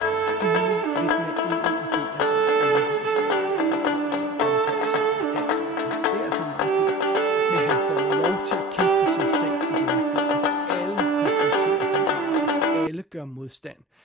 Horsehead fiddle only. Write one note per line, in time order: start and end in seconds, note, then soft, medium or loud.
0.02 0.40 A4 loud
0.43 0.87 A4 medium
0.85 1.15 D4 medium
1.13 1.95 E4 medium
2.20 2.99 A4 loud
3.05 3.32 A4 medium
3.31 3.60 G4 medium
3.58 3.87 E4 medium
3.86 4.27 D4 medium
4.41 4.79 A4 loud
4.83 5.24 A4 medium
5.23 5.52 D4 medium
5.51 6.33 E4 medium
6.63 7.00 G4 medium
7.03 7.17 G4 medium
7.16 7.71 A4 loud
7.69 8.52 G4 medium
8.79 9.08 G4 loud
9.06 9.37 E4 medium
9.35 9.64 D4 medium
9.62 9.89 E4 medium
9.90 10.68 D4 medium
10.99 11.29 D4 loud
11.27 11.56 A4 loud
11.55 11.80 G4 loud
11.81 12.11 G4 medium
12.09 12.40 E4 medium
12.38 12.64 D4 medium
12.65 12.87 E4 medium